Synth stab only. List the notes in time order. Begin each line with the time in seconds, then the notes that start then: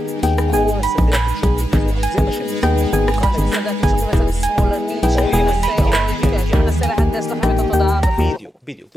Already playing: B3 D#4 G#4
0.23 B3 D#4 G#4
0.53 B3 D#4 G#4
0.98 B3 D#4 G#4
1.43 B3 D#4 G#4
1.73 B3 D#4 G#4
2.18 B3 D#4 G#4
2.63 B3 D#4 G#4
2.93 B3 D#4 G#4
3.38 B3 D#4 G#4
3.83 B3 D#4 G#4
4.13 B3 E4 G#4
4.58 B3 E4 G#4
5.03 B3 E4 G#4
5.33 B3 E4 G#4
5.78 B3 E4 G#4
6.23 B3 E4 G#4
6.53 A#3 D#4 G4
6.98 A#3 D#4 G4
7.43 A#3 D#4 G4
7.73 A#3 D#4 G4
8.18 A#3 D#4 G4